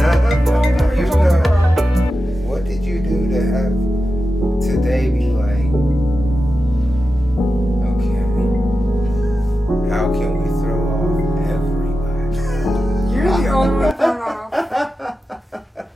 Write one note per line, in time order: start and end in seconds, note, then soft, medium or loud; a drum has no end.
0.00 0.75 B1 medium
0.00 0.42 B3 medium
0.00 0.42 D4 medium
0.00 0.43 A4 medium
0.00 0.43 D5 loud
0.13 0.31 C#5 medium
0.13 kick loud
0.13 cross-stick medium
0.13 shaker soft
0.31 0.45 D5 medium
0.31 low conga medium
0.31 claves medium
0.45 0.60 B3 medium
0.45 0.61 D4 medium
0.45 0.61 A4 medium
0.45 0.56 B4 loud
0.45 0.61 C#5 medium
0.45 shaker medium
0.64 0.78 C#5 medium
0.64 claves medium
0.64 shaker soft
0.79 1.07 F#1 medium
0.79 0.96 B4 medium
0.79 kick loud
0.79 shaker soft
0.97 1.05 C#5 medium
0.97 high conga medium
1.12 1.40 D2 medium
1.12 1.28 B4 loud
1.12 shaker medium
1.30 1.44 C#5 medium
1.30 high conga medium
1.30 shaker soft
1.45 1.73 E2 loud
1.45 1.61 D5 medium
1.45 kick loud
1.45 cross-stick loud
1.45 shaker soft
1.64 1.77 F#5 loud
1.76 2.06 B1 medium
1.76 1.92 B3 medium
1.76 1.92 D4 medium
1.76 1.92 A4 medium
1.76 1.93 D5 loud
1.76 1.88 D5 medium
1.76 shaker medium
1.95 2.10 D5 medium
1.95 high conga medium
1.95 shaker soft
2.09 4.72 F#1 medium
2.09 3.05 F#3 medium
2.09 4.72 F#3 medium
2.09 3.05 A3 medium
2.09 4.72 A3 medium
2.09 4.72 E4 medium
2.09 3.06 E4 medium
2.09 4.72 G#4 medium
2.09 3.07 G#4 medium
3.08 4.37 F#3 medium
3.08 4.38 A3 medium
3.08 4.38 E4 medium
3.08 4.38 G#4 medium
3.27 claves medium
4.41 4.71 F#3 medium
4.41 4.71 A3 medium
4.41 4.71 E4 medium
4.41 4.71 G#4 medium
4.73 7.35 B1 medium
4.73 5.69 D3 medium
4.73 7.36 D3 medium
4.73 7.36 A3 medium
4.73 5.70 B3 medium
4.73 7.36 B3 medium
4.73 5.70 C#4 medium
4.73 5.71 B4 medium
5.07 claves soft
5.72 5.87 D3 medium
5.72 5.88 B3 medium
5.72 5.88 C#4 medium
5.72 5.88 A4 medium
5.91 claves medium
7.37 9.66 G#1 medium
7.37 8.33 F#3 medium
7.37 9.67 G#3 medium
7.37 8.33 A#3 medium
7.37 8.34 B3 medium
7.37 12.62 G#4 medium
7.37 8.34 G#4 medium
7.37 9.67 A#4 medium
8.36 9.65 F#3 medium
8.36 9.65 A#3 medium
8.36 9.66 B3 medium
8.36 9.66 G#4 medium
8.54 claves medium
9.68 12.63 D#1 medium
9.68 12.63 D#3 medium
9.68 9.98 F3 medium
9.68 12.62 C#4 medium
9.68 9.98 C#4 medium
9.68 9.98 D#4 medium
9.68 12.63 F4 medium
9.68 9.99 F#4 medium
10.00 10.96 F3 medium
10.00 10.97 C#4 medium
10.00 10.98 D#4 medium
10.00 10.98 G#4 medium
10.35 claves soft
11.01 11.15 F3 medium
11.01 11.16 C#4 medium
11.01 11.16 D#4 medium
11.01 11.16 F#4 medium
11.19 claves medium
12.64 13.91 F#1 medium
12.64 13.60 F#3 medium
12.64 13.91 F#3 medium
12.64 13.91 A3 medium
12.64 13.61 A3 medium
12.64 13.91 E4 medium
12.64 13.61 E4 medium
12.64 13.91 G#4 medium
12.64 13.62 G#4 medium
13.63 13.91 F#3 medium
13.63 13.91 A3 medium
13.63 13.91 E4 medium
13.63 13.91 G#4 medium
13.82 claves medium